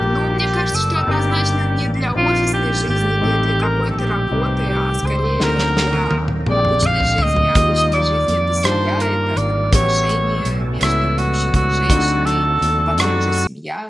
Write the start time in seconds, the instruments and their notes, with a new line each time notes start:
Already playing: grand piano G2 A5, tonewheel organ F3 G3 A#3 D4 G4, alto saxophone G4
0.00 fingered electric bass A#1, grand piano A#3 F4 G4 A#4
0.39 alto saxophone G4
0.73 fingered electric bass F#1, alto saxophone A4
1.07 fingered electric bass G1, grand piano G2 C4 D4 D#4 A#4, tonewheel organ D#3 C4 D5
1.12 alto saxophone G4
1.79 fingered electric bass A1
2.15 fingered electric bass A#1, grand piano C4 D4 D#4 E4, alto saxophone F4
2.23 grand piano F4
2.54 alto saxophone G4
2.88 fingered electric bass G#1, alto saxophone G4
3.21 fingered electric bass A1, grand piano A2 C4 D#4 G4 A4, tonewheel organ G3 A3 G4
3.63 alto saxophone A#4
3.90 alto saxophone A4
3.96 fingered electric bass A#1, alto saxophone G4
4.31 fingered electric bass C2, grand piano C4 D#4 G4 B4
4.39 grand piano C5
4.70 alto saxophone G4
5.03 fingered electric bass C#2, alto saxophone C5
5.39 fingered electric bass D2, grand piano D3 C4 D#4 F#4 A4, tonewheel organ D3 F#3 A#3 C4 D#4, snare
5.43 alto saxophone A#4, grand piano A#4
5.58 snare
5.77 snare
5.93 high tom
6.11 fingered electric bass D#2, high tom
6.28 mid tom
6.46 fingered electric bass A#1, grand piano A#2 C4 D4 G4 G#4, tonewheel organ G#3 G5, alto saxophone D5, mid tom
6.65 mid tom
6.83 alto saxophone F5, mid tom
7.00 floor tom
7.18 fingered electric bass D2, floor tom
7.22 alto saxophone D#5
7.36 floor tom
7.55 fingered electric bass D#2, tonewheel organ D#3 G3 A#3 F4, grand piano D#3 A#3 D#4 F4 G4, kick, closed hi-hat
7.92 alto saxophone D5, closed hi-hat
8.28 fingered electric bass F2, closed hi-hat
8.63 fingered electric bass G2, grand piano D4 D#4 F4 G4, alto saxophone C5, cross-stick, closed hi-hat
8.71 grand piano A5
9.00 alto saxophone A#4, closed hi-hat
9.36 fingered electric bass G#1, alto saxophone D5, closed hi-hat
9.71 fingered electric bass A1, grand piano A2 B3 C#4 F#4 G4, tonewheel organ G3 A3 B3 C#4 A4, alto saxophone C#5, kick, closed hi-hat
10.09 cross-stick, closed hi-hat
10.45 fingered electric bass B1, closed hi-hat
10.80 fingered electric bass C#2, grand piano B3 C#4 F#4 A4, alto saxophone E4, cross-stick, closed hi-hat
11.18 alto saxophone F#4, closed hi-hat
11.54 fingered electric bass C#2, alto saxophone F#4, kick, closed hi-hat
11.88 fingered electric bass D2, tonewheel organ D3 C4 F#4 D5, grand piano D3 C4 D4 D#4 F4, kick, closed hi-hat
11.97 grand piano F#4
12.26 alto saxophone A4, cross-stick, closed hi-hat
12.61 fingered electric bass D#2, closed hi-hat
12.97 fingered electric bass F#2, grand piano C4 D4 D#4 G4, alto saxophone F#4, cross-stick, closed hi-hat
13.05 grand piano A4
13.35 closed hi-hat